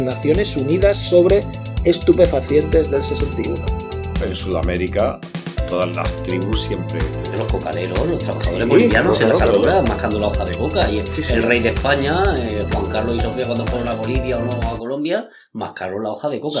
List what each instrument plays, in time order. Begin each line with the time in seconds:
Already playing: string section C4 E5 A5 E6, grand piano E5
0.11 picked electric bass A2, closed hi-hat
0.23 analog polysynth A2 E3 A3 C4 A4, picked electric bass A2, closed hi-hat
0.34 picked electric bass A1, kick, snare, closed hi-hat
0.47 closed hi-hat
0.58 picked electric bass A2, analog polysynth A2 E3 A3 C4 A4, closed hi-hat
0.70 picked electric bass A2, closed hi-hat
0.82 picked electric bass A1, analog polysynth A2 E3 A3 C4 A4, kick, closed hi-hat
0.94 closed hi-hat
1.06 analog polysynth A2 E3 A3 C4 A4, picked electric bass A2
1.18 picked electric bass A2, closed hi-hat
1.30 picked electric bass A1, kick, snare, closed hi-hat
1.42 analog polysynth A2 E3 A3 C4 A4, closed hi-hat
1.54 picked electric bass A2, closed hi-hat
1.66 picked electric bass A2, closed hi-hat
1.77 picked electric bass E2, analog polysynth E3 G3 B3 G4, string section B4 G5 E6, kick, closed hi-hat
1.89 closed hi-hat
2.01 picked electric bass E1, closed hi-hat
2.13 picked electric bass E1, analog polysynth E3 G3 B3 G4, closed hi-hat
2.25 picked electric bass E2, kick, snare, closed hi-hat
2.37 closed hi-hat
2.48 picked electric bass E1, analog polysynth E3 G3 B3 G4, grand piano G4, closed hi-hat
2.61 picked electric bass E1, closed hi-hat
2.73 picked electric bass E2, analog polysynth E3 G3 B3 G4, kick, closed hi-hat
2.85 closed hi-hat
2.95 picked electric bass E1, analog polysynth E3 G3 B3 G4, grand piano A4
3.08 picked electric bass E1, closed hi-hat
3.20 picked electric bass E2, kick, snare, closed hi-hat
3.32 analog polysynth E3 G3 B3 G4, closed hi-hat
3.44 picked electric bass E1, closed hi-hat
3.56 picked electric bass E1, closed hi-hat
3.66 picked electric bass E2, analog polysynth E3 G3 B3 G4, grand piano A4, kick, closed hi-hat
3.80 closed hi-hat
3.90 picked electric bass E1, grand piano G4, closed hi-hat
4.04 picked electric bass E1, analog polysynth E3 G3 B3 G4, closed hi-hat
4.16 picked electric bass E2, kick, snare, closed hi-hat
4.28 closed hi-hat
4.39 picked electric bass E1, analog polysynth E3 G3 B3 G4, closed hi-hat
4.51 picked electric bass E1, closed hi-hat
4.63 picked electric bass E2, analog polysynth E3 G3 B3 G4, kick, closed hi-hat
4.75 closed hi-hat
4.87 picked electric bass E1, analog polysynth E3 G3 B3 G4, closed hi-hat
4.99 picked electric bass E1, closed hi-hat
5.23 snare
5.35 snare
5.46 snare
5.57 picked electric bass A1, analog polysynth A2 E3 A3 C4 A4, string section C5 E5 A5 E6, grand piano C5 E5, kick, closed hi-hat, crash
5.70 closed hi-hat
5.82 picked electric bass A2, closed hi-hat
5.94 picked electric bass A2, analog polysynth A2 E3 A3 C4 A4, closed hi-hat
6.05 picked electric bass A1, grand piano A4 C5, kick, snare, clap, closed hi-hat
6.18 closed hi-hat
6.28 picked electric bass A2, analog polysynth A2 E3 A3 C4 A4, grand piano G4 B4, closed hi-hat
6.42 picked electric bass A2, closed hi-hat
6.52 picked electric bass A1, analog polysynth C4, grand piano E4 A4, kick, closed hi-hat
6.66 closed hi-hat
6.77 picked electric bass A2, analog polysynth A2 E3 A3 C4 A4
6.89 picked electric bass A2, closed hi-hat
7.00 picked electric bass A1, grand piano E4 G4, kick, snare, clap, closed hi-hat
7.13 analog polysynth A2 E3 A3 C4 A4, closed hi-hat
7.23 picked electric bass A2, grand piano F#4 A4, closed hi-hat
7.37 picked electric bass A2, closed hi-hat
7.49 picked electric bass A1, analog polysynth A2 E3 A3 C4 A4, string section B5, kick, closed hi-hat
7.61 closed hi-hat
7.73 picked electric bass A2, closed hi-hat
7.84 picked electric bass A2, analog polysynth A2 E3 A3 C4 A4, closed hi-hat
7.96 picked electric bass A1, kick, snare, clap, closed hi-hat
8.08 closed hi-hat
8.20 picked electric bass A2, analog polysynth A2 E3 A3 C4 A4, closed hi-hat
8.32 picked electric bass A2, closed hi-hat
8.44 picked electric bass A1, analog polysynth A2 E3 A3 C4 A4, kick, closed hi-hat
8.56 closed hi-hat
8.68 picked electric bass A2, analog polysynth A2 E3 A3 C4 A4
8.80 picked electric bass A2, closed hi-hat
8.90 picked electric bass A1, grand piano E4 B4, kick, snare, clap, closed hi-hat
9.04 analog polysynth A2 E3 A3 C4 A4, closed hi-hat
9.14 picked electric bass A2, grand piano B4 D5, closed hi-hat
9.27 picked electric bass A2, closed hi-hat
9.39 picked electric bass E2, analog polysynth E3 G3 B3 G4, string section G4, kick, closed hi-hat
9.51 closed hi-hat
9.63 picked electric bass E1, closed hi-hat
9.75 picked electric bass E1, analog polysynth E3 G3 B3 G4, closed hi-hat
9.85 picked electric bass E2, grand piano B4 E5, kick, snare, clap, closed hi-hat
9.99 closed hi-hat
10.11 picked electric bass E1, analog polysynth E3 G3 B3 G4, closed hi-hat
10.23 picked electric bass E1, closed hi-hat
10.33 picked electric bass E2, analog polysynth E3 G3 B3 G4, grand piano G4 C5, kick, closed hi-hat
10.47 closed hi-hat
10.58 picked electric bass E1, analog polysynth E3 G3 B3 G4
10.70 picked electric bass E1, closed hi-hat
10.80 picked electric bass E2, grand piano G4 B4, kick, snare, clap, closed hi-hat
10.94 analog polysynth E3 G3 B3 G4, closed hi-hat
11.06 picked electric bass E1, closed hi-hat
11.18 picked electric bass E1, closed hi-hat
11.28 picked electric bass E2, analog polysynth E3 G3 B3 G4, grand piano G4 B4, kick, closed hi-hat
11.42 closed hi-hat
11.54 picked electric bass E1, closed hi-hat
11.66 picked electric bass E1, analog polysynth E3 G3 B3 G4, closed hi-hat
11.77 picked electric bass E2, kick, snare, clap, closed hi-hat
11.89 closed hi-hat
12.01 picked electric bass E1, analog polysynth E3 G3 B3 G4, closed hi-hat
12.13 picked electric bass E1, closed hi-hat
12.25 picked electric bass E2, analog polysynth E3 G3 B3 G4, kick, closed hi-hat
12.37 closed hi-hat
12.49 picked electric bass E1, analog polysynth E3 G3 B3 G4
12.61 picked electric bass E1, closed hi-hat
12.71 picked electric bass E2, grand piano E4 A4, kick, snare, clap, closed hi-hat
12.85 analog polysynth E3 G3 B3 G4, closed hi-hat
12.95 picked electric bass E1, analog polysynth A2 E3 G3 B3 G4, grand piano G4 B4, closed hi-hat
13.08 picked electric bass E1, closed hi-hat
13.19 picked electric bass A1, analog polysynth A2 E3 A3 C4 A4, synth arpeggio sound E3, string section A4 A5, grand piano C5 F#5, kick, closed hi-hat, cabasa
13.32 synth arpeggio sound A3, closed hi-hat, cabasa
13.44 picked electric bass A2, synth arpeggio sound C4, closed hi-hat
13.56 analog polysynth A2 E3 A3 C4 A4, picked electric bass A2, synth arpeggio sound E4, closed hi-hat, cabasa
13.66 picked electric bass A1, synth arpeggio sound E3, grand piano C5 E5, kick, snare, clap, closed hi-hat, cabasa
13.80 synth arpeggio sound A3, closed hi-hat, cabasa
13.92 analog polysynth A2 E3 A3 C4 A4, picked electric bass A2, synth arpeggio sound C4, closed hi-hat
14.03 picked electric bass A2, synth arpeggio sound E4, closed hi-hat, cabasa
14.14 picked electric bass A1, analog polysynth A2 E3 A3 A4, synth arpeggio sound E3, grand piano C5 E5, kick, closed hi-hat, cabasa
14.27 synth arpeggio sound A3, closed hi-hat, cabasa
14.38 picked electric bass A2, analog polysynth A2 E3 A3 C4 A4, synth arpeggio sound C4, grand piano B4 D5
14.51 picked electric bass A2, synth arpeggio sound E4, closed hi-hat, cabasa
14.62 picked electric bass A1, synth arpeggio sound E3, kick, snare, clap, closed hi-hat, cabasa
14.75 analog polysynth A2 E3 A3 C4 A4, synth arpeggio sound A3, closed hi-hat, cabasa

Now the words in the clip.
Naciones Unidas sobre estupefacientes del 61. En Sudamérica, todas las tribus siempre. Los cocaleros, los trabajadores Sí, bolivianos claro, en las claro, alturas claro. mascando la hoja de coca. Y Sí, sí. el rey de España, eh, Juan Carlos y Sofía, cuando fueron a Bolivia o no a Colombia, mascaron la hoja de coca.